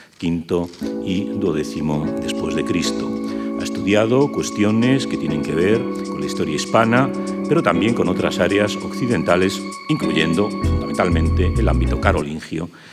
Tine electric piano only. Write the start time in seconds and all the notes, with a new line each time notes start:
0.81 A3 C#4 E4 G4
0.86 B4
2.04 A3 C#4 E4 G4
2.08 C#5
2.84 A3 C#4 E4 G4 B4
3.27 A3 C#4 E4 G4
3.31 C#5
4.81 A3 C#4 E4 G4 B4
5.28 A3 C#4 E4 G4 B4
5.72 G3 D4 E4 F#4
5.76 B4
6.94 G3 D4 E4 F#4
6.98 C#5
7.74 G3 D4 E4 F#4 B4
8.16 G3 D4 E4 F#4
8.21 C#5
10.01 G3 D4 E4 F#4 C#5
10.62 A3 C#4 E4 G4
10.66 B4
11.84 A3 C#4 E4 G4
11.88 C#5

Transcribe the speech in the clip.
V y XII después de Cristo. Ha estudiado cuestiones que tienen que ver con la historia hispana, pero también con otras áreas occidentales, incluyendo fundamentalmente el ámbito carolingio,